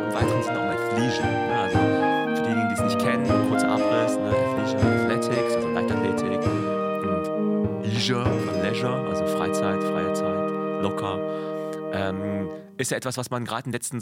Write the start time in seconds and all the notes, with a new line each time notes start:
Already playing: G#2 B3 D#4 G#4 A#4
0.16 A#3 D#4 F4
0.20 A#2 D#4 C5, frame drum
0.45 F5
0.73 F4
0.97 D#4 G#5
1.18 A#2 A#3 D4 F4 G5
1.22 A#2 D4 G5, frame drum
1.48 G#5, frame drum
1.71 D#3 A#3 D#4 G4 G5
1.75 D#3 C4, frame drum
1.99 G#5
2.25 A#3 G5
2.51 F5
2.77 G2 A#3 D#5, frame drum
3.03 D5, frame drum
3.25 C4 D#4 G#4 D#5, frame drum
3.29 G#2 C4 D#5
3.53 F5
3.77 C4 D#4 G#4 D#5
3.81 D4
4.08 C4
4.30 C3 C5, frame drum
4.56 A#4, frame drum
4.78 A#3 D#4 G#4, frame drum
4.83 A#2 A#3 F5
5.08 D#5
5.32 A#2 A#3 F4 G#4 D5
5.36 A#2 A#3 D5
5.62 C5
5.88 D3 A#4, frame drum
6.15 D5, frame drum
6.42 D#3 G3 A#3 D#4 G4 D#5, frame drum
7.03 G3
7.34 G#3
7.64 G3, frame drum
7.96 frame drum
8.25 D#3 G3 D#5, frame drum
8.32 A#3
8.39 D#4
8.46 G4
8.53 D#5